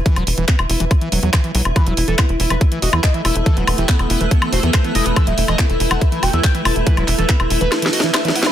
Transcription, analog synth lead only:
\new Staff \with { instrumentName = "Analog synth lead" } { \time 4/4 \key c \lydian \tempo 4 = 141 r1 | b'16 e'16 e'16 a'16 e'16 e'16 e'16 b'16 e'16 e'16 dis''16 e'16 dis''16 e'16 e''16 e'16 | a'16 b16 b16 g'16 b16 b16 b16 b'16 b16 b16 c''16 b16 c''16 b16 dis''16 b16 | e''16 e'16 e'16 dis''16 e'16 e'16 e'16 fis''16 e'16 e'16 g''16 e'16 g''16 e'16 a''16 e'16 |
b'16 e'16 e'16 a'16 e'16 e'16 e'16 b'16 e'16 e'16 dis''16 e'16 e''16 e'16 fis''16 e'16 | }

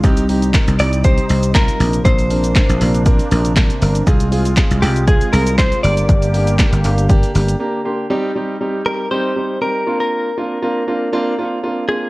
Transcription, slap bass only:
\new Staff \with { instrumentName = "Slap bass" } { \clef bass \time 4/4 \key c \minor \tempo 4 = 119 c,4~ c,16 c,16 c,4 c,4 bes,,8 | bes,,4~ bes,,16 bes,,16 bes,,4 bes,,4 g,,8 | c,4~ c,16 c,16 c,4 c,4 g,,8 | g,,4~ g,,16 g,,16 g,,4 g,,8 r4 |
r1 | r1 | }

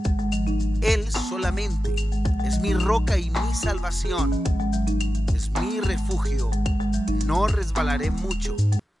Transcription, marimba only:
\new Staff \with { instrumentName = "Marimba" } { \clef bass \time 4/4 \key gis \dorian \tempo 4 = 109 gis16 gis16 eis16 dis'16 r4 b16 r16 gis16 r8 gis'16 r16 gis16 | gis16 gis16 eis16 dis'16 r4 ais16 r16 eis'16 r8 gis'16 cis'16 eis16 | gis16 gis16 fis16 dis'16 r4 b16 r16 gis16 r8 gis'16 r16 gis16 | gis16 gis16 fis16 dis'16 r4 b16 r16 gis16 r8 gis'16 r16 gis16 | }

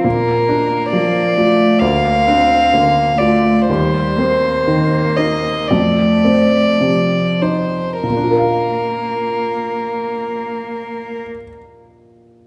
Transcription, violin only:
\new Staff \with { instrumentName = "Violin" } { \time 4/4 \key bes \major \tempo 4 = 57 bes'4 d''4 f''4. d''8 | c''4. ees''8 d''4. c''8 | bes'1 | }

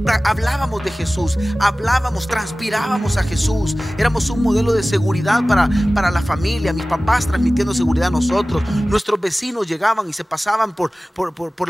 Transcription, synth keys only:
\new Staff \with { instrumentName = "Synth keys" } { \time 4/4 \key gis \minor \tempo 4 = 160 cis''8 cis''8 dis''8 dis''4. cis''8 b'8 | cis''8 b'8 cis''8 b'8 ais'4 gis'4 | gis'8 cis'8 dis'8 dis'4. cis'8 b8 | gis'8 cis'8 dis'8 cis'8 b4 gis4 |
cis'8 cis'8 dis'8 dis'4. cis'8 b8 | cis'8 b8 cis'8 b8 ais4 gis4 | }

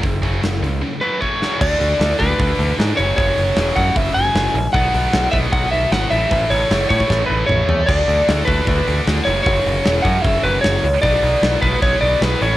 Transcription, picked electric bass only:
\new Staff \with { instrumentName = "Picked electric bass" } { \clef bass \time 4/4 \key fis \minor \tempo 4 = 153 fis,,4 fis,,8 cis,8 r2 | d,8 d,8 d,8 d,8 d,8 d,8 gis,8 fis,,8 | fis,,8 fis,,8 e,,8 fis,8 fis,,8 fis,,8 fis,,8 ais,,8 | b,,8 b,,8 b,,8 b,,8 b,,8 b,,8 gis,,8 a,,8 |
a,,8 a,,8 fis,,8 a,8 a,,8 a,,8 a,,8 e,8 | d,8 d,8 d,8 d,8 d,8 d,8 d,8 fis,,8 | fis,,8 fis,,8 e,,8 fis,8 fis,,8 fis,,8 fis,,8 cis,8 | b,,8 b,,8 b,,8 b,,8 b,,8 b,,8 b,,8 a,,8 | }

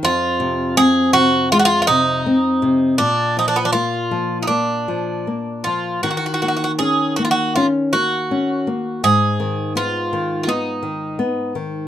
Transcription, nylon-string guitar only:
\new Staff \with { instrumentName = "Nylon-string guitar" } { \clef bass \time 4/4 \key ees \minor \tempo 4 = 81 f,8 c8 c'8 c8 aes8 c8 c'8 c8 | bes,8 f8 bes8 f8 bes8 f8 bes8 f8 | ees8 bes8 des'8 bes8 des'8 bes8 des'8 bes8 | aes,8 ees8 ces'8 ees8 ces'8 ees8 ces'8 ees8 | }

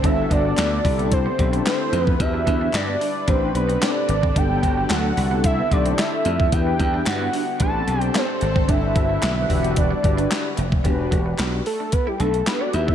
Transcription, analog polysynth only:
\new Staff \with { instrumentName = "Analog polysynth" } { \time 4/4 \key e \minor \tempo 4 = 111 <b d' fis' a'>4. <d' e' g' a'>4 <d' e' g' a'>4 r8 | <d' fis' g' b'>4. r8 <c' d' g' b'>8 <c' d' g' b'>4 r8 | <fis b d' a'>4. <d' e' g' a'>4 <d' e' g' a'>4 r8 | <d' e' g' b'>4. r8 <c' d' g' b'>8 <c' d' g' ais' c''>4 r8 |
<d' fis' a' b'>4. <d' fis' g' b'>4 <d' fis' g' b'>4 r8 | <d' fis' g' b'>4. r4. <d' fis' g' b'>8 r8 | }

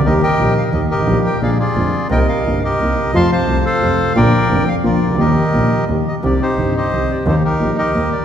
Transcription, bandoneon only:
\new Staff \with { instrumentName = "Bandoneon" } { \time 3/4 \key ees \major \tempo 4 = 175 << { ees''8 g''4 f''8 ees''8 ees''8~ | ees''8 g''8 f''8 d''4. | g''8 f''4 ees''4. | c'''8 a''4 f''4. |
g''4. f''8 d''4 | ees''2 r8 ees''8 | \key c \minor d''8 c''4 ees''4 d''8 | c''8 bes'4 ees''4 d''8 | } \\ { <g' bes'>8 <bes' ees''>4. r8 <g' bes'>8~ | <g' bes'>4 <aes' d''>8 <f' aes'>4. | <bes' ees''>8 bes'4 <g' bes'>4. | <f'' a''>8 <c'' f''>4 <a' c''>4. |
<bes' d''>4. r8 <f' bes'>4 | <g' bes'>2 r4 | g'8 <ees' g'>4 <g' c''>4. | <ees' g'>8 <ees' g'>4 <g' bes'>4. | } >> }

